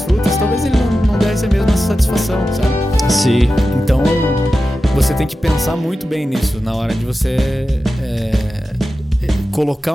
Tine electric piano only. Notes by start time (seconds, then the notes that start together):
0.17 G3 B3 D4 G4 B4
0.39 G3 B3 D4 G4 D5
0.73 A3 C4 F4 A4 C5
1.13 A3 C4 F4 A4 B4
1.59 A3 C4 F4 A4 C5
2.07 A3 C4 F4 A4 C5
2.31 A3 C4 F4 A4 B4
2.63 G3 B3 D4 G4 B4
3.02 G3 B3 D4 G4 B4
3.49 G3 B3 D4 G4 B4
3.97 G3 B3 D4 G4 B4
4.22 G3 B3 D4 G4 B4
4.54 G3 C4 E4 G4 C5
4.85 G3 C4 E4 G4
5.02 G3 C4 E4 G4
5.47 G3 B3 D4 G4 B4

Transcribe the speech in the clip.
frutas, talvez ele não, não desse a mesma satisfação, sabe? Sim. Então, você tem que pensar muito bem nisso na hora de você é, colocar